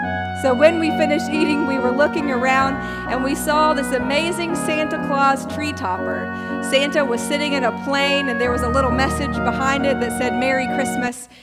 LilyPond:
<<
  \new Staff \with { instrumentName = "Oboe" } { \time 6/8 \key fis \major \tempo 4. = 44 fis''4. ais'4 eis'8 | fis'4 b'8 ais'8 gis'8 r8 | fis'4. ais'4 cis''8 | \key ees \minor ees''4 f''8 ges''4. | }
  \new Staff \with { instrumentName = "Grand piano" } { \time 6/8 \key fis \major fis,8 <fis ais fis'>8 <fis ais fis'>8 <fis ais fis'>8 <fis ais fis'>8 <fis ais fis'>8 | b,,8 <fis b dis'>8 <fis b dis'>8 cis,8 <eis b d'>8 <eis b d'>8 | fis,8 <fis ais cis'>8 <fis ais cis'>8 <fis ais cis'>8 <fis ais cis'>8 <fis ais cis'>8 | \key ees \minor <ees,, ees,>8 <ges bes ees'>8 <ges bes ees'>8 <ges bes ees'>8 <ges bes ees'>8 <ges bes ees'>8 | }
>>